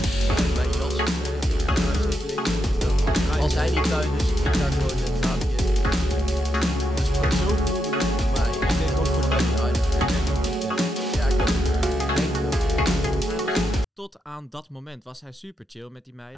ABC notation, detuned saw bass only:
X:1
M:4/4
L:1/8
Q:1/4=173
K:F#m
V:1 name="Detuned saw bass" clef=bass
F,,,2 C,,2 C,,4- | C,,4 z2 G,,,2 | F,,,2 C,,2 C,,4- | C,,4 E,,,3 z |
F,,,2 C,,2 C,,4- | C,,4 z2 G,,,2 | F,,,2 C,,2 C,,4- | C,,4 z4 |
F,,,2 C,,2 z4 | z6 G,,,2 |]